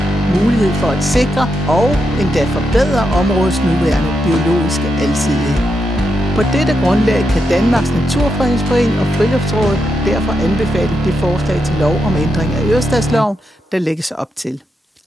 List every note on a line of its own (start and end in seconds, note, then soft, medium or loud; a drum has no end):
0.00 1.89 G1 loud
0.00 1.92 G2 medium
0.00 1.92 D3 medium
0.00 1.92 G3 loud
0.35 ride loud
0.74 ride medium
1.13 kick loud
1.13 snare loud
1.13 ride loud
1.53 ride medium
1.76 snare soft
1.92 2.69 D1 loud
1.92 2.71 D2 loud
1.92 2.72 A2 medium
1.92 2.72 D3 loud
1.92 kick loud
1.92 ride loud
2.33 ride medium
2.72 3.10 G1 loud
2.72 3.11 G2 medium
2.72 3.12 D3 loud
2.72 3.12 G3 loud
2.72 kick loud
2.72 ride loud
3.12 3.89 C2 loud
3.12 3.92 C3 medium
3.12 3.92 G3 medium
3.12 3.92 C4 loud
3.12 kick loud
3.12 ride medium
3.52 ride loud
3.92 5.53 D2 loud
3.92 5.56 D3 loud
3.92 5.56 A3 loud
3.92 5.56 D4 loud
3.92 kick loud
3.92 ride medium
4.32 snare loud
4.32 ride loud
4.74 ride medium
4.96 snare soft
5.15 ride loud
5.56 5.96 A#1 loud
5.56 5.96 A#2 medium
5.56 5.98 F3 loud
5.56 5.98 A#3 loud
5.56 kick loud
5.56 ride medium
5.97 6.39 G1 medium
5.97 6.39 G2 medium
5.97 6.40 D3 loud
5.97 6.40 G3 loud
5.97 kick loud
5.97 ride medium
6.41 7.26 C2 medium
6.41 7.27 C3 loud
6.41 7.28 G3 medium
6.41 7.28 C4 loud
6.41 ride medium
6.85 ride loud
7.29 8.16 F1 loud
7.29 8.18 F2 medium
7.29 8.18 C3 loud
7.29 8.19 F3 loud
7.29 kick loud
7.29 crash loud
7.76 snare loud
8.20 9.59 G1 medium
8.20 9.61 G2 medium
8.20 9.61 D3 loud
8.20 9.61 G3 loud
8.20 kick loud
8.20 ride medium
8.66 ride loud
9.14 ride medium
9.61 13.10 D1 loud
9.61 13.12 D2 medium
9.61 13.14 A2 loud
9.61 13.16 D3 loud
9.61 snare loud
9.61 floor tom loud
9.61 crash medium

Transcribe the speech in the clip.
mulighed for at sikre og endda forbedre områdets nuværende biologiske alsidighed. På dette grundlag kan Danmarks Naturfredningsforening og Friluftsrådet derfor anbefale det forslag til lov om ændring af Ørestadsloven, der lægges op til.